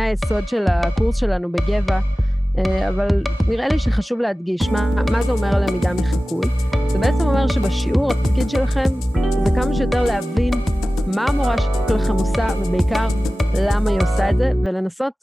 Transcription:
Already playing: E1
0.22 kick, cross-stick
0.67 G1, kick
0.83 cross-stick
0.97 E1, kick
1.58 G1, cross-stick
1.88 G1, cross-stick
2.19 F#1
2.65 kick, cross-stick
3.10 A1, kick
3.26 cross-stick
3.40 A1, kick
3.70 F#1, kick, cross-stick
3.86 A1
4.60 B1 B2 B3 C#4 A4, kick, low conga, shaker
4.68 D4
4.77 shaker
4.92 low conga
5.07 kick, cross-stick, shaker
5.21 high bongo, shaker
5.37 shaker
5.52 A1, kick
5.67 cross-stick, low bongo, shaker
5.82 B1, kick, low conga, shaker
5.98 low bongo, shaker
6.12 low bongo, shaker
6.28 shaker
6.43 B1, cross-stick, high bongo, shaker
6.59 shaker
6.72 A1 B2 B3 D4 A4, cross-stick
6.89 shaker
7.02 B1 B2 B3 D4 A4, low conga, shaker
7.19 shaker
7.34 low conga
7.50 kick, cross-stick, shaker
7.63 high bongo, shaker
7.80 shaker
7.95 B1, kick
8.10 cross-stick, low bongo, shaker
8.24 kick, low conga, shaker
8.40 low bongo, shaker
8.55 A1, cross-stick, low bongo, shaker
8.71 shaker
8.85 B1, kick, high bongo, shaker
9.01 shaker
9.14 E1 E3 B3 D4 F#4
9.23 G4
9.32 shaker
9.46 kick, low conga, shaker
9.62 shaker
9.76 low conga
9.92 kick, cross-stick, shaker
10.06 high bongo, shaker
10.22 shaker
10.37 F#1, kick
10.52 cross-stick, low bongo, shaker
10.67 E1, kick, low conga, shaker
10.82 low bongo, shaker
10.97 low bongo, shaker
11.13 shaker
11.27 G1 C#5 F#5, cross-stick, high bongo, shaker
11.43 B4 E5, shaker
11.58 G1 A4 D5, cross-stick
11.74 F#4 B4, shaker
11.88 F#1 F#3 C#4 E4 A4, low conga, shaker
12.04 shaker
12.18 low conga, shaker
12.35 kick, cross-stick, shaker
12.49 high bongo, shaker
12.64 shaker
12.79 A1, kick, shaker
12.95 cross-stick, low bongo, shaker
13.09 low conga, shaker
13.25 low bongo, shaker
13.39 A1, cross-stick, low bongo, shaker
13.55 shaker
13.70 F#1, high bongo, shaker
13.86 B4 E5, shaker
14.00 A1 C#5 F#5, cross-stick, shaker
14.16 F#4 C#5, shaker
14.28 B1 B2 B3 D4 F#4
14.33 A4

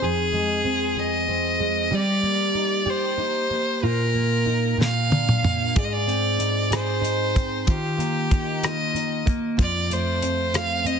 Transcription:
Already playing: D#4
0.01 F2 G#4
0.33 G#3
0.64 C4
0.96 G#4 D#5
1.28 C4
1.60 G#3
1.91 G3 G4
1.95 D5
2.23 A#3
2.54 D#4
2.86 G4
2.90 C5
3.17 D#4
3.50 A#3
3.82 A#2 F4 A#4
4.14 A#3
4.46 D#4
4.77 A#2, snare
4.82 F5
5.10 D4, high tom
5.29 mid tom
5.42 A#3, mid tom
5.75 G#2 G#4 D5, kick, closed hi-hat
5.85 D#5
5.93 D5
6.07 C4, closed hi-hat
6.38 D#4, closed hi-hat
6.71 G#4, cross-stick, closed hi-hat
6.75 C5
7.01 D#4, closed hi-hat
7.35 C4, kick, closed hi-hat
7.66 D#3 F4 G4, kick, closed hi-hat
7.98 A#3, closed hi-hat
8.31 D#4, kick, closed hi-hat
8.63 F4 D#5, cross-stick, closed hi-hat
8.94 D#4, closed hi-hat
9.26 A#3, kick, closed hi-hat
9.57 F2 F4, kick, closed hi-hat
9.63 D5
9.90 A3 C5, closed hi-hat
10.22 C4, closed hi-hat
10.54 F4 F5, cross-stick, closed hi-hat
10.85 C4 D#5, closed hi-hat

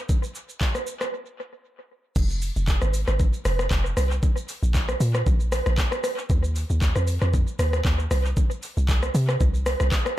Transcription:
0.09 kick, shaker
0.24 shaker
0.35 shaker
0.49 shaker
0.61 kick, clap, shaker
0.75 cross-stick, shaker
0.87 shaker
1.01 cross-stick, shaker
2.16 F1, kick, crash, shaker
2.30 shaker
2.42 open hi-hat, shaker
2.56 F1, shaker
2.68 kick, clap, shaker
2.82 G#1, cross-stick, shaker
2.94 open hi-hat, shaker
3.08 G#1, cross-stick, shaker
3.20 kick, shaker
3.34 shaker
3.45 F1, cross-stick, open hi-hat, shaker
3.59 cross-stick, shaker
3.71 F1, kick, clap, shaker
3.86 shaker
3.97 C2, cross-stick, open hi-hat, shaker
4.11 shaker
4.23 kick, shaker
4.37 shaker
4.49 open hi-hat, shaker
4.63 A#1, shaker
4.75 kick, clap, shaker
4.89 cross-stick, shaker
5.00 A#2, open hi-hat, shaker
5.15 cross-stick, shaker
5.27 A#1, kick, shaker
5.41 shaker
5.52 cross-stick, open hi-hat, shaker
5.66 A#1, cross-stick, shaker
5.78 kick, clap, shaker
5.92 cross-stick, shaker
6.04 cross-stick, open hi-hat, shaker
6.18 shaker
6.30 D#2, kick, shaker
6.44 shaker
6.56 open hi-hat, shaker
6.70 D#2, shaker
6.82 kick, clap, shaker
6.96 F2, cross-stick, shaker
7.07 open hi-hat, shaker
7.22 F2, cross-stick, shaker
7.34 kick, shaker
7.48 shaker
7.59 D#2, cross-stick, open hi-hat, shaker
7.73 cross-stick, shaker
7.85 D#2, kick, clap, shaker
8.00 shaker
8.11 C2, cross-stick, open hi-hat, shaker
8.25 shaker
8.37 kick, shaker
8.51 shaker
8.63 open hi-hat, shaker
8.77 C2, shaker
8.89 kick, clap, shaker
9.03 cross-stick, shaker
9.15 C3, open hi-hat, shaker
9.29 cross-stick, shaker
9.41 C2, kick, shaker
9.55 shaker
9.66 cross-stick, open hi-hat, shaker
9.80 C2, cross-stick, shaker
9.92 kick, clap, shaker
10.06 cross-stick, shaker

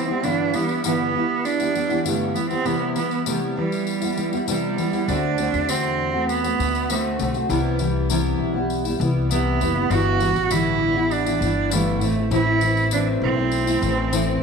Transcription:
Already playing: C4
0.07 G3 B3 E4
0.23 G2 D3 E3 G3 B3 D4 E4, tambourine
0.53 E3 G3 B3 E4, tambourine
0.69 tambourine
0.84 G2 D3 E3 G3 B3 E4, tambourine
1.14 E3 G3 B3 E4
1.45 D4, tambourine
1.59 E3 G3 B3 E4, tambourine
1.74 E3 G3 B3 E4, tambourine
1.89 E3 G3 B3 E4, tambourine
2.04 G2 D3 E3 G3 A3 B3 E4, tambourine
2.34 E3 G3 B3 E4, tambourine
2.49 G3 B3 C4 E4, tambourine
2.64 C3 E3 G3 B3 E4, tambourine
2.95 E3 G3 B3 E4, tambourine
3.11 tambourine
3.26 C3 E3 G3 A3 B3 E4, tambourine
3.56 E3 G3 B3 E4
3.72 tambourine
3.87 tambourine
4.01 G3 B3 E4, tambourine
4.16 E3 G3 B3 E4, tambourine
4.32 G3 B3 E4, tambourine
4.47 C3 E3 G3 B3 E4, tambourine
4.77 E3 G3 B3 E4, tambourine
4.92 G3 B3 E4, tambourine
5.07 D2 D3 A3 C4 D4 F#4, tambourine
5.37 D3 A3 C4 F#4, tambourine
5.54 E2, tambourine
5.68 D3 A3 C4 F#4, tambourine
6.13 A3 C4 F#4
6.29 B3, tambourine
6.44 A3 C4 F#4, tambourine
6.58 D2 D3 A3 F#4, tambourine
6.75 tambourine
6.89 D3 A3 C4 F#4, tambourine
7.19 B1 D3 A3 C4 F#4, tambourine
7.34 A3 C4 F#4, tambourine
7.49 C2 C3 E3 G3 B3 E4, tambourine
7.79 E3 G3 B3 E4, tambourine
8.09 C3 E3 G3 B3 E4, tambourine
8.39 B1
8.54 G3 B3 E4
8.70 tambourine
8.84 G3 B3 E4, tambourine
9.00 C2 E3 G3 B3 E4, tambourine
9.30 C3 E3 G3 B3 E4, tambourine
9.60 F#1 E3 G3 B3 E4, tambourine
9.74 G3 B3 E4
9.90 G1 G2 D3 E3 G3 B3 E4 F#4, tambourine
10.19 E3 G3 B3 E4, tambourine
10.35 A1, tambourine
10.50 G2 D3 E3 G3 B3 E4, tambourine
10.95 E3 G3 B3 E4
11.11 D4, tambourine
11.25 E3 G3 B3 E4, tambourine
11.40 G1 E3 G3 B3 E4, tambourine
11.71 G2 D3 E3 G3 A3 B3 E4, tambourine
12.01 A1 E3 A3 C4 E4, tambourine
12.15 A3 C4 E4
12.31 A1 A2 E3 A3 C4 E4, tambourine
12.61 E3 A3 C4 E4, tambourine
12.77 tambourine
12.91 A2 E3 A3 C4 D4 E4, tambourine
13.22 B1 C4
13.36 A3 C4 E4
13.52 tambourine
13.66 A3 C4 E4, tambourine
13.81 A1 E3 A3 C4 E4, tambourine
14.11 A2 E3 A3 C4 E4, tambourine

